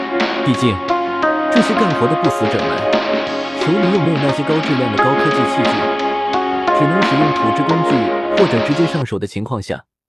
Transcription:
0.00 0.51 D#1 loud
0.00 0.06 F#3 medium
0.00 0.07 C#4 medium
0.00 9.02 C#4 medium
0.00 0.96 F#4 loud
0.00 4.98 F5 medium
0.06 1.19 F#3 medium
0.06 1.19 C#4 medium
0.06 1.20 F4 medium
0.20 snare loud
0.20 ride medium
0.20 tabla na medium
0.54 2.06 F#1 loud
0.54 ride medium
0.88 1.76 F4 medium
0.88 kick loud
0.88 ride medium
1.08 tabla ge medium
1.22 2.20 F#3 medium
1.22 2.21 C#4 medium
1.22 4.83 D#4 loud
1.22 2.22 D#4 medium
1.22 kick loud
1.22 ride medium
1.56 snare loud
1.56 ride loud
1.56 tabla na medium
1.75 5.13 F4 medium
1.75 snare medium
1.75 tabla ge medium
1.90 ride medium
2.24 2.73 F#3 medium
2.24 2.74 C#4 medium
2.24 2.74 G#4 medium
2.24 kick loud
2.24 ride medium
2.44 snare medium
2.44 tabla ge medium
2.59 snare soft
2.59 ride medium
2.78 2.94 F1 medium
2.78 3.57 F#3 medium
2.78 3.58 C#4 medium
2.78 3.58 D#4 loud
2.78 ride soft
2.93 3.23 G#1 loud
2.93 snare loud
2.93 ride medium
2.93 tabla na medium
3.14 snare medium
3.27 4.79 F#1 loud
3.27 kick loud
3.27 open hi-hat medium
3.61 4.93 F#3 medium
3.61 4.94 C#4 medium
3.61 4.95 F4 loud
3.61 ride medium
3.81 snare soft
3.81 tabla ge medium
3.95 kick loud
3.95 ride medium
4.16 snare soft
4.29 kick loud
4.29 ride medium
4.29 tabla na medium
4.49 snare soft
4.63 snare soft
4.63 ride medium
4.83 4.96 D#1 loud
4.97 5.97 A#1 medium
4.97 5.46 G#3 medium
4.97 5.47 C#4 medium
4.97 5.47 F4 medium
4.97 8.02 G#4 loud
4.97 kick loud
4.97 ride medium
5.17 snare soft
5.17 tabla ge medium
5.31 snare soft
5.31 ride medium
5.51 6.64 G#3 medium
5.51 6.65 C#4 medium
5.51 6.65 F4 medium
5.65 snare loud
5.65 ride medium
5.65 tabla na medium
5.99 7.52 C#2 loud
5.99 ride medium
6.33 6.73 F#4 medium
6.33 kick loud
6.33 ride medium
6.53 tabla ge medium
6.67 7.66 G#3 medium
6.67 7.66 C#4 medium
6.67 7.67 D#4 medium
6.67 7.21 F4 loud
6.67 kick loud
6.67 ride medium
7.01 snare loud
7.01 ride medium
7.01 tabla na medium
7.21 9.02 F4 medium
7.21 snare soft
7.21 tabla ge medium
7.36 ride medium
7.69 8.18 G#3 medium
7.69 8.19 C#4 medium
7.69 8.19 A#4 medium
7.69 kick loud
7.69 ride loud
7.90 snare medium
7.90 tabla ge medium
8.22 8.40 C#2 medium
8.22 9.02 G#3 medium
8.22 9.02 C#4 medium
8.22 9.02 D#4 loud
8.37 8.69 D#2 loud
8.37 snare loud
8.37 ride medium
8.37 tabla na medium
8.57 snare medium
8.71 9.02 C#2 loud
8.71 kick loud
8.71 open hi-hat medium

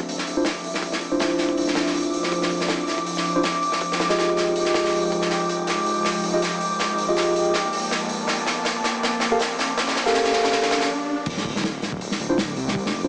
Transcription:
0.00 0.17 D1 medium
0.00 10.85 F3 medium
0.00 3.77 C4 medium
0.00 3.77 D4 medium
0.00 3.77 E5 medium
0.00 10.89 D6 medium
0.00 riser medium
0.09 open hi-hat medium
0.18 snare soft
0.27 0.63 D1 medium
0.27 open hi-hat medium
0.37 0.43 D4 medium
0.37 0.43 E4 medium
0.37 0.43 F4 medium
0.37 0.43 C5 loud
0.45 snare loud
0.45 open hi-hat medium
0.64 0.91 C2 medium
0.64 open hi-hat medium
0.74 snare soft
0.83 kick loud
0.83 open hi-hat medium
0.92 1.59 F1 medium
0.92 snare soft
1.01 open hi-hat medium
1.12 3.33 D4 medium
1.12 3.33 E4 medium
1.12 3.33 F4 medium
1.12 3.33 C5 medium
1.20 snare loud
1.20 open hi-hat medium
1.30 kick medium
1.38 snare soft
1.38 open hi-hat medium
1.49 kick medium
1.57 2.06 A1 loud
1.57 open hi-hat medium
1.67 snare soft
1.75 snare loud
1.75 open hi-hat medium
1.86 snare soft
1.94 open hi-hat medium
2.05 2.31 D1 loud
2.14 open hi-hat medium
2.23 snare soft
2.32 3.15 D1 loud
2.32 kick loud
2.32 open hi-hat medium
2.42 snare soft
2.50 kick medium
2.50 open hi-hat medium
2.61 snare soft
2.68 snare loud
2.68 open hi-hat medium
2.87 snare soft
2.87 open hi-hat medium
2.98 kick medium
3.06 open hi-hat medium
3.17 snare soft
3.25 3.61 D1 medium
3.25 open hi-hat medium
3.36 3.42 D4 medium
3.36 3.42 E4 medium
3.36 3.42 F4 medium
3.36 3.42 C5 loud
3.43 snare loud
3.43 open hi-hat medium
3.63 3.90 F1 medium
3.63 open hi-hat medium
3.72 snare soft
3.81 7.50 G#3 medium
3.81 7.50 D#4 medium
3.81 10.85 G5 medium
3.81 kick loud
3.81 open hi-hat medium
3.91 4.57 G#1 medium
3.91 snare medium
3.99 snare loud
3.99 open hi-hat medium
4.09 6.31 F4 medium
4.09 6.31 G4 medium
4.09 6.31 G#4 medium
4.09 6.31 D#5 loud
4.09 snare loud
4.09 open hi-hat medium
4.18 snare loud
4.18 open hi-hat medium
4.29 kick medium
4.37 snare soft
4.37 open hi-hat medium
4.47 kick medium
4.56 4.74 C2 loud
4.56 open hi-hat medium
4.65 snare soft
4.74 4.91 G#1 medium
4.74 snare loud
4.74 open hi-hat medium
4.85 snare soft
4.93 5.29 F1 loud
4.93 open hi-hat medium
5.12 kick medium
5.12 open hi-hat medium
5.21 snare soft
5.30 6.13 F1 loud
5.30 snare soft
5.30 open hi-hat medium
5.49 open hi-hat medium
5.67 snare medium
5.67 open hi-hat medium
5.86 open hi-hat medium
6.05 snare medium
6.05 open hi-hat medium
6.23 6.59 F1 medium
6.23 open hi-hat medium
6.34 6.40 F4 medium
6.34 6.40 G4 medium
6.34 6.40 G#4 medium
6.34 6.40 D#5 loud
6.42 snare soft
6.42 open hi-hat medium
6.61 6.88 D#1 medium
6.61 open hi-hat medium
6.80 snare medium
6.80 open hi-hat medium
6.90 7.55 G#1 medium
6.98 open hi-hat medium
7.08 7.53 F4 medium
7.08 7.53 G4 medium
7.08 7.53 G#4 medium
7.08 7.53 D#5 medium
7.17 snare medium
7.17 open hi-hat medium
7.36 open hi-hat medium
7.54 7.81 G1 loud
7.54 10.86 A#3 medium
7.54 10.86 A5 medium
7.54 snare medium
7.54 open hi-hat medium
7.73 open hi-hat medium
7.91 snare medium
7.91 open hi-hat medium
8.01 8.27 G1 loud
8.09 open hi-hat medium
8.28 9.11 G1 loud
8.28 snare medium
8.28 open hi-hat medium
8.46 snare medium
8.46 open hi-hat medium
8.65 snare medium
8.65 open hi-hat medium
8.84 snare medium
8.84 open hi-hat medium
9.03 snare medium
9.03 open hi-hat medium
9.20 9.58 G1 medium
9.20 snare medium
9.20 open hi-hat medium
9.31 9.38 G4 loud
9.31 9.38 A4 medium
9.31 9.38 A#4 medium
9.31 9.38 F5 loud
9.39 snare medium
9.39 open hi-hat medium
9.59 9.86 F1 medium
9.59 snare medium
9.59 open hi-hat medium
9.78 snare loud
9.78 open hi-hat medium
9.87 10.51 A#1 medium
9.87 snare medium
9.96 snare loud
9.96 open hi-hat medium
10.06 10.89 G4 medium
10.06 10.89 A4 medium
10.06 10.89 A#4 medium
10.06 10.89 F5 loud
10.06 snare medium
10.14 snare loud
10.14 open hi-hat medium
10.24 snare medium
10.33 snare medium
10.33 open hi-hat medium
10.44 snare medium
10.52 snare medium
10.52 open hi-hat medium
10.52 swell medium
10.62 snare loud
10.71 snare loud
10.71 open hi-hat medium
10.80 snare loud
11.26 12.10 D1 loud
11.26 13.08 D6 medium
11.26 kick loud
11.26 open hi-hat medium
11.26 crash loud
11.37 snare soft
11.45 kick loud
11.45 open hi-hat medium
11.56 snare medium
11.64 snare loud
11.64 open hi-hat medium
11.82 snare soft
11.82 open hi-hat medium
11.92 kick medium
12.01 open hi-hat loud
12.11 snare soft
12.20 12.56 D1 medium
12.20 open hi-hat medium
12.30 12.36 D4 loud
12.30 12.36 E4 medium
12.30 12.36 F4 medium
12.30 12.36 C5 loud
12.38 snare loud
12.38 open hi-hat medium
12.56 12.84 C2 medium
12.56 open hi-hat medium
12.68 snare soft
12.75 kick loud
12.75 open hi-hat medium
12.86 13.08 F1 medium
12.86 snare medium
12.95 open hi-hat medium
13.04 13.08 D4 medium
13.04 13.08 E4 medium
13.04 13.08 F4 medium
13.04 13.08 C5 medium

